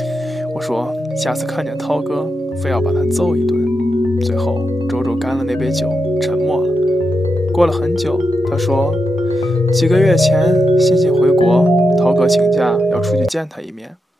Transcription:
marimba
Already playing: B2
0.09 D#5
0.22 D#4
0.36 D#5
0.48 A#4
0.60 D#5
0.74 D#4
0.86 D#5
0.98 D#3
1.11 C#5
1.25 C#4
1.35 C#5
1.48 C5
1.62 C#5
1.76 C#4
1.89 C#5
2.02 F#4
2.15 C#5
2.27 C#4
2.39 C#5
2.52 F#2
2.65 F#4
2.77 G#4
2.90 F#4
3.03 A#3
3.17 F#4
3.27 A#3
3.42 F#4
3.54 A#3
3.67 B3
3.80 A#3
3.93 F#4
4.05 F#2
4.18 B4
4.32 C#5
4.44 B4
4.56 C#4
4.68 B4
4.81 C#4
4.93 B4
5.05 C#4
5.18 D#4
5.31 C#4
5.42 B4
5.54 D#3
5.66 C#5
5.78 D#5
5.91 C#5
6.04 F#4
6.17 C#5
6.30 F#4
6.40 C#5
6.53 F#4
6.65 G#4
6.77 F#4
6.88 C#5
7.01 F#2
7.12 A#4
7.25 B4
7.37 A#4
7.49 F4
7.61 A#4
7.73 F4
7.83 A#4
7.96 F4
8.07 F#4
8.20 F4
8.33 A#4
8.45 G#2
8.57 B4
8.69 C#5
8.82 B4
8.93 F4
9.06 B4
9.18 F4
9.31 B4
9.43 B2
9.55 A#4
9.69 B4
9.81 A#4
9.93 D#3
10.06 C#5
10.19 D#5
10.30 C#5
10.41 F#4
10.55 C#5
10.68 F#4
10.80 C#5
10.92 F#4
11.05 G#4
11.17 F#4
11.29 C#5
11.41 F3
11.53 D#5
11.66 F5
11.79 D#5
11.90 G#4
12.02 D#5
12.16 G#4
12.29 D#5
12.40 G#4
12.54 A#4
12.67 G#4
12.80 D#5
12.94 G#2
13.07 C5
13.22 C#5

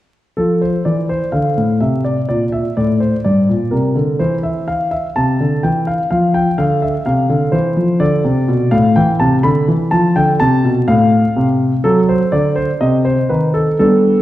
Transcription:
grand piano
0.37 F3 A4
0.61 C5
0.85 E3 D5
1.09 C5
1.32 D3 F5
1.57 A2
1.80 C3 E5
2.04 D5
2.29 A#2 D5
2.52 E5
2.77 A2 D5
3.00 C5
3.24 G2 D5
3.49 A#2
3.71 C3 A#4
3.96 D3
4.19 E3 C5
4.43 E5
4.68 F5
4.91 E5
5.16 C3 A5
5.40 D3
5.63 E3 G5
5.87 F5
6.11 F3 F5
6.34 G5
6.58 D3 F5
6.82 E5
7.06 C3 F5
7.29 D3
7.52 E3 C5
7.77 F3
8.00 D3 D5
8.24 C3
8.48 B2
8.71 A2 F5
8.96 E3 G5
9.20 C3 A5
9.43 D3 B5
9.68 E3
9.91 F3 A5
10.16 D3 G5
10.40 C3 A5
10.64 B2
10.88 A2 F5
11.36 C3
11.84 F#3 A4
12.09 C5
12.32 D3 D5
12.56 C5
12.81 C3 D#5
13.05 C5
13.29 D#3 B4
13.54 A4
13.79 G3 B3 D4 A4

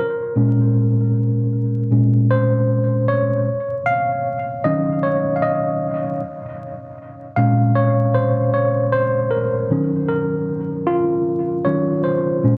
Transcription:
tine electric piano
Already playing: A#4
0.36 A#2 G#3 C#4
1.92 A#2 G#3 C#4
2.31 C5
3.08 C#5
3.86 F5
4.64 D#3 F#3 C#4 D#5
5.03 C#5
5.36 F5
5.42 D#5
7.36 A#2 G#3 C#4 F5
7.75 C#5
8.14 C5
8.54 C#5
8.92 C5
9.31 A#4
9.71 D#3 F#3 C#4
10.08 A#4
10.87 F4
11.64 D#3 F#3 C#4 C#5
12.04 C5
12.43 A#2 G#3 C#4

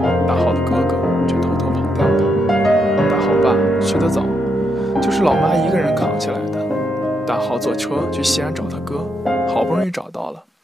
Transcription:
upright piano
0.03 F1 F2 A#4 C5 F5
0.20 C3
0.36 F4 D#5
0.53 C3
0.71 C4 A#4 C5 F5
0.86 C3
1.03 F1 F2
1.20 C3
1.36 F4
1.52 C3
1.70 C4
1.84 C3
1.99 G1 G2 G4 A#4 C#5
2.18 G3
2.35 A#3
2.48 G3 F5
2.64 A#3 D#5
2.83 G3
2.98 G1 G2 C#5
3.15 G3
3.29 A#3 C#4 G4 A#4
3.48 G3
3.63 A#3
3.79 G3
3.94 C2 C3
4.13 G3
4.28 A#3
4.44 G3
4.60 A#3
4.77 G3
4.95 C2 C3 G5
5.12 G3
5.30 D#1 D#2 A#4 C#5 F5 G5
5.49 A#2 D#5
5.65 G3 C#5
5.83 A#2 D#5
6.01 G#2 G#4 C5 F5
6.38 D#3
6.54 D#5
6.69 C3 C5
7.01 D#4 D#5
7.31 G#3 D#5
7.62 D#4 C#5
7.95 F2 C5
7.99 F4 G#4
8.29 C3
8.61 F3
8.92 G#3
9.25 C4 G#4 C5 F5
9.58 G#3
9.74 D#5

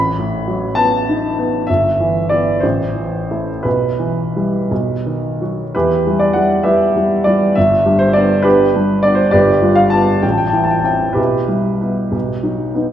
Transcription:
upright piano
Already playing: A1 B5
0.18 A2
0.47 F#3
0.75 B3 A5
1.09 D#4
1.38 B3
1.67 G1 E5
2.00 E3
2.29 B3 E4 D5
2.60 A1 C5
2.95 E3
3.31 A3 E4
3.63 B1 B4
3.99 E3
4.36 G3 E4
4.71 B1
5.06 D#3
5.41 F#3 F#4
5.75 E2 E4 G4 B4
6.07 G3 E4
6.19 D5
6.33 G3 E4 F#5
6.63 G3 E4 G4 B4 E5
6.96 G3 E4
7.24 G3 E4 D5
7.55 G1 E5
7.86 G3 D4
7.99 C5
8.13 B3 D4 D5
8.42 B3 D4 G4 B4
8.75 G3 D4
9.03 B3 D4 D5
9.15 C5
9.31 G1 G4 B4 D5
9.62 G3 F4
9.76 F5
9.90 B3 F4 A5
10.22 A1 G5
10.31 A5
10.38 G5
10.47 A5
10.53 E3 E4 G5
10.64 A5
10.71 G5
10.79 A5
10.84 C4 E4 G5
11.13 B1 E4 G4 B4
11.48 G3 E4
11.81 B3 E4
12.12 B1
12.43 F#3 D#4
12.74 B3 D#4

